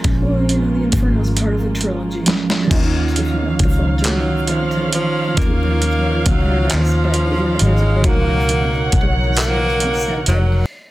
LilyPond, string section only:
\new Staff \with { instrumentName = "String section" } { \time 6/8 \key ees \minor \tempo 4. = 45 << { <aes bes f'>2. | <f' des'' f''>2.~ | <f' des'' f''>2. | <bes' des'' ges''>2. | } \\ { des2. | ees'2.~ | ees'2.~ | ees'2. | } >> }